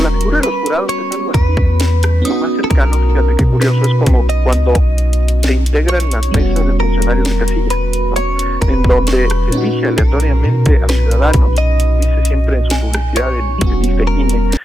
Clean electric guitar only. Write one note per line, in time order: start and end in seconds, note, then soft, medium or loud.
0.00 0.43 A#4 loud
0.43 0.86 B4 medium
0.89 1.34 C#5 loud
1.34 2.63 B4 loud
2.64 2.70 A4 medium
2.70 3.61 A#4 loud
3.61 4.26 B4 medium
4.29 5.62 D#5 loud
5.89 6.76 C#5 loud
6.80 7.70 A#4 loud
7.70 8.16 B4 medium
8.16 8.61 C#5 loud
8.61 9.98 B4 loud
9.98 10.89 A#4 medium
10.89 11.57 B4 medium
11.58 12.90 D#5 loud
13.17 14.07 C#5 loud
14.07 14.57 A#4 loud